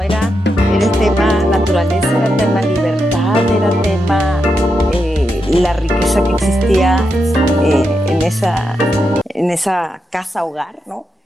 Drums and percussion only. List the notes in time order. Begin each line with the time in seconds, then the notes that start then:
0.09 snare
0.21 hi-hat pedal, high tom
0.46 high tom
0.58 kick, crash
0.81 ride
0.93 kick, hi-hat pedal, ride
1.17 ride
1.30 kick, ride
1.53 ride
1.66 kick, hi-hat pedal, ride
1.90 ride
2.02 kick, ride
2.26 ride
2.39 kick, hi-hat pedal, ride
2.62 ride
2.75 kick, ride
2.99 ride
3.11 kick, hi-hat pedal, ride
3.35 snare, ride
3.48 kick, ride
3.71 ride
3.84 kick, hi-hat pedal, ride
4.07 ride
4.20 kick, ride
4.43 ride
4.57 kick, hi-hat pedal, ride
4.80 kick, ride
4.93 kick, snare, ride
5.16 kick, ride
5.29 kick, hi-hat pedal, ride
5.41 snare
5.52 snare, ride
5.65 kick, ride
5.89 ride
6.02 kick, hi-hat pedal, ride
6.25 ride
6.38 kick, ride
6.61 ride
6.74 kick, hi-hat pedal, ride
6.98 ride
7.11 kick, ride
7.34 ride
7.47 kick, hi-hat pedal, ride
7.71 ride
7.84 kick, ride
8.07 ride
8.20 kick, hi-hat pedal, ride
8.43 ride
8.57 kick, ride
8.80 ride
8.92 kick, hi-hat pedal, ride
9.16 ride